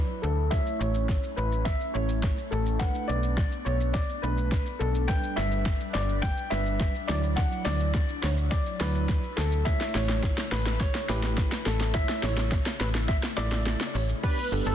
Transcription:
Already playing: F#3 D4 E4 B4
0.22 D2 A4, closed hi-hat
0.51 A3 C#4 E4 C#5 E5, kick, snare, closed hi-hat, shaker
0.66 shaker
0.79 A1 C#5, closed hi-hat, shaker
0.95 shaker
1.09 kick, snare, closed hi-hat, shaker
1.23 shaker
1.36 A1 B4, closed hi-hat, shaker
1.52 shaker
1.65 E5, kick, snare, closed hi-hat, shaker
1.80 shaker
1.94 A1 A3 E4 C#5, closed hi-hat, shaker
2.09 shaker
2.23 kick, snare, closed hi-hat, shaker
2.38 shaker
2.51 A1 A4, closed hi-hat, shaker
2.66 shaker
2.79 A3 B3 D4 B4 F#5, kick, snare, closed hi-hat, shaker
2.95 shaker
3.08 B1 D5, closed hi-hat, shaker
3.23 shaker
3.37 kick, snare, closed hi-hat, shaker
3.52 shaker
3.65 B1 C#5, closed hi-hat, shaker
3.81 shaker
3.93 D5, kick, snare, closed hi-hat, shaker
4.09 shaker
4.22 B1 A3 D4 B4, closed hi-hat, shaker
4.38 shaker
4.52 kick, snare, closed hi-hat, shaker
4.66 shaker
4.79 B1 A4, closed hi-hat, shaker
4.95 shaker
5.08 G3 D4 B4 G5, kick, snare, closed hi-hat, shaker
5.24 shaker
5.36 G1 E5, snare, closed hi-hat, shaker
5.52 shaker
5.66 kick, snare, closed hi-hat, shaker
5.80 shaker
5.93 G1 D5, snare, closed hi-hat, shaker
6.09 shaker
6.22 G5, kick, snare, closed hi-hat, shaker
6.38 shaker
6.50 G1 G3 D4 B4 E5, snare, closed hi-hat, shaker
6.66 shaker
6.80 kick, snare, closed hi-hat, shaker
6.95 shaker
7.08 D2 F#3 E4 D5, snare, closed hi-hat, shaker
7.23 shaker
7.36 F#5, kick, snare, closed hi-hat, shaker
7.52 shaker
7.65 D2 D5, snare, open hi-hat, shaker
7.80 shaker
7.95 kick, snare, closed hi-hat, shaker
8.09 shaker
8.22 D2 C#5, snare, open hi-hat, shaker
8.38 shaker
8.51 D5, kick, snare, closed hi-hat, shaker
8.66 shaker
8.79 D2 F#3 E4 B4 D5, snare, open hi-hat, shaker
8.95 shaker
9.09 kick, snare, closed hi-hat, shaker
9.24 shaker
9.36 D2 A4, snare, open hi-hat, shaker
9.52 shaker
9.65 C#3 A3 E4 C#5 E5, kick, snare, closed hi-hat, shaker
9.81 snare, shaker
9.94 A1 C#5, snare, open hi-hat, shaker
10.09 snare, shaker
10.23 kick, snare, closed hi-hat, shaker
10.38 snare, shaker
10.51 A1 B4, snare, open hi-hat, shaker
10.66 snare, shaker
10.80 C#5, kick, snare, closed hi-hat, shaker
10.95 snare, shaker
11.08 A1 A3 E4 G4 B4, snare, open hi-hat, shaker
11.23 snare, shaker
11.38 kick, snare, closed hi-hat, shaker
11.52 snare, shaker
11.65 A1 A4, snare, open hi-hat, shaker
11.81 snare, shaker
11.94 A3 E4 C#5 E5, kick, snare, closed hi-hat, shaker
12.09 snare, shaker
12.22 A1 C#5, snare, open hi-hat, shaker
12.37 snare, shaker
12.52 kick, snare, closed hi-hat, shaker
12.66 snare, shaker
12.80 A1 B4, snare, open hi-hat, shaker
12.95 snare, shaker
13.08 E5, kick, snare, closed hi-hat, shaker
13.23 snare, shaker
13.37 A1 A3 E4 D5 E5, snare, open hi-hat, shaker
13.52 snare, shaker
13.66 snare, closed hi-hat, shaker
13.81 snare, shaker
13.86 D5
13.94 A1 C#5, open hi-hat, shaker
14.09 shaker
14.23 G3 B3 D4 G4 B4 D5, kick, closed hi-hat, crash, shaker
14.38 shaker
14.52 G1 B3 D4 G4 A4, open hi-hat, shaker
14.66 G1 A4, shaker

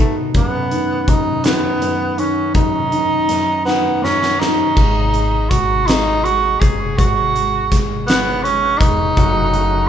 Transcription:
Already playing: B2 G#4
0.00 D#3 A3
0.34 F#2 B3, kick, closed hi-hat
0.71 D#3, closed hi-hat
1.07 F#2 D#4, kick, closed hi-hat
1.44 D#3 B3, snare, closed hi-hat
1.81 F#2, closed hi-hat
2.17 D#3 C#4, closed hi-hat
2.54 F#2 D#4, kick, closed hi-hat
2.92 D#3, closed hi-hat
3.28 F#2, snare, closed hi-hat
3.65 D#3 B3, snare
4.02 F#2 C#4, snare
4.23 snare
4.39 D#3 D#4, snare
4.76 G#1 G#3, kick, crash
5.13 G#3, closed hi-hat
5.50 G#3 F#4, kick, closed hi-hat
5.87 G#3 D#4, snare, closed hi-hat
6.24 G#3 F#4, closed hi-hat
6.60 F#1 G#3 G#4, kick, closed hi-hat
6.97 G#1 G#3 F#4, kick, closed hi-hat
7.35 G#3, closed hi-hat
7.72 G#3, kick, snare, closed hi-hat
8.06 G#3 B3, snare, closed hi-hat
8.43 G#3 C#4, closed hi-hat
8.78 E1 G#3 D#4, kick, closed hi-hat
9.17 F#1 C#3 F#3 A3 F#4, kick, closed hi-hat
9.54 F#3, closed hi-hat

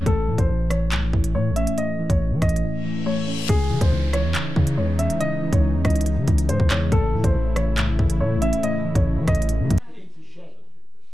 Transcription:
0.06 A1 A2 A4, kick, closed hi-hat
0.28 A2 E3
0.38 A1 C5, kick, closed hi-hat
0.49 A1 A2
0.70 E3 C#5, cross-stick, closed hi-hat
0.92 C2 A2, clap, closed hi-hat
1.03 A1
1.13 A1 E3, kick
1.24 closed hi-hat
1.35 A2 A3 C#5
1.51 A1
1.56 C#4 E5, closed hi-hat
1.67 closed hi-hat
1.78 A2 D#5, closed hi-hat
1.99 E3
2.10 A1 C#5, kick, closed hi-hat
2.21 A2
2.31 E3
2.42 A1 E3 D#5, kick, cross-stick, closed hi-hat
2.49 closed hi-hat
2.56 closed hi-hat
2.63 A2, reverse cymbal
2.85 E3
3.06 A3 C#5
3.28 C#4
3.49 C#2 C#3 E3 D#4 G#4, kick, closed hi-hat, downlifter
3.71 C#3 E3
3.81 C#2 C5, kick, closed hi-hat
3.92 C#2 C#3
4.13 E3 C#5, cross-stick, closed hi-hat
4.24 E2
4.35 C#3, clap, closed hi-hat
4.56 C#3 E3, kick
4.67 closed hi-hat
4.78 E2 G#3 C#5
4.99 C#4 E5, closed hi-hat
5.10 closed hi-hat
5.20 C#3 D#5, closed hi-hat
5.42 E3
5.53 C#2 C#5, kick, closed hi-hat
5.63 C#3
5.74 E2
5.85 C#2 E3 D#5, kick, cross-stick, closed hi-hat
5.90 closed hi-hat
5.96 closed hi-hat
6.01 closed hi-hat
6.06 C#3, closed hi-hat
6.17 C#3
6.28 C#2 E3, kick, closed hi-hat
6.38 closed hi-hat
6.49 G#2 G#3 C5, closed hi-hat
6.60 C#2, kick
6.70 E2 C#4 C#5, clap, closed hi-hat
6.92 A1 A2 A3 E4 A4, kick, closed hi-hat
7.13 A2 E3
7.24 A1 C5, kick, closed hi-hat
7.35 A1 A2
7.56 E3 C#5, cross-stick, closed hi-hat
7.77 C2 A2, clap, closed hi-hat
7.88 A1
7.99 A1 E3, kick
8.10 closed hi-hat
8.20 A2 A3 C#5
8.37 A1
8.42 C#4 E5, closed hi-hat
8.53 closed hi-hat
8.63 A2 D#5, closed hi-hat
8.85 E3
8.95 A1 C#5, kick, closed hi-hat
9.06 A2
9.17 E3
9.28 A1 E3 D#5, kick, cross-stick, closed hi-hat
9.35 closed hi-hat
9.42 closed hi-hat
9.49 A2, closed hi-hat
9.60 C#3
9.70 A1 E3, kick, closed hi-hat

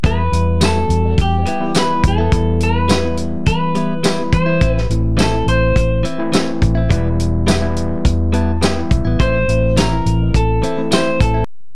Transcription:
0.04 E2 G3 B3 E4 B4, kick, closed hi-hat
0.32 E2 E3 G3 B3 E4, closed hi-hat
0.61 G3 B3 E4 A4, snare, closed hi-hat, tambourine
0.74 E3 G3 B3 F#4
0.89 E2, closed hi-hat
1.18 E2 G4, kick, closed hi-hat
1.46 G3 B3 E4, closed hi-hat
1.60 E3 G3 B3 E4
1.75 E3 G3 B3 E4, snare, closed hi-hat, tambourine
1.79 B4
2.04 E2, kick, closed hi-hat
2.08 A4
2.18 B3 E4
2.32 E2 E3 G3 B3 E4, kick, closed hi-hat
2.60 B4, closed hi-hat
2.88 G3 B3 E4, snare, closed hi-hat, tambourine
3.04 E3 G3 B3 E4
3.17 closed hi-hat
3.46 E3 B4, kick, closed hi-hat
3.75 G3 B3 E4, closed hi-hat
4.03 G3 B3 E4, snare, closed hi-hat, tambourine
4.20 E3 G3 B3 E4
4.33 E3 C5, kick, closed hi-hat
4.46 B3 E4
4.61 A1 E3 C4 E4, kick, closed hi-hat
4.72 B4
4.78 snare
4.90 A1 E3 A3 C4 E4, closed hi-hat
5.17 E3 C4 E4 A4, snare, closed hi-hat, tambourine
5.33 E3 A3 C4 E4
5.47 A1 C5, closed hi-hat
5.76 A1, kick, closed hi-hat
6.03 E3 C4 E4, closed hi-hat
6.18 E3 A3 C4 E4
6.32 E3 A3 C4 E4, snare, closed hi-hat, tambourine
6.62 A1, kick, closed hi-hat
6.75 C4 E4
6.89 E1 E3 G3 B3 E4, kick, closed hi-hat
7.20 closed hi-hat
7.47 G3 B3 E4, snare, closed hi-hat, tambourine
7.61 E3 G3 B3 E4
7.76 closed hi-hat
8.05 E2, kick, closed hi-hat
8.33 G3 B3 E4 A5, closed hi-hat
8.62 G3 B3 E4 G5, snare, closed hi-hat, tambourine
8.76 E3 G3 B3 E4
8.91 B1 E5, kick, closed hi-hat
9.05 A1 B3 E4
9.19 A1 E3 C4 E4 C5, kick, closed hi-hat
9.48 A1 E3 A3 C4 E4, closed hi-hat
9.77 E3 C4 E4 A#4, snare, closed hi-hat, tambourine
9.91 E3 C4 E4
10.06 A1, closed hi-hat
10.34 A1 A4, kick, closed hi-hat
10.62 E3 C4 E4, closed hi-hat
10.77 E3 A3 C4 E4
10.91 E3 A3 C4 E4 C5, snare, closed hi-hat, tambourine
11.20 A1 A4, kick, closed hi-hat
11.34 C4 E4

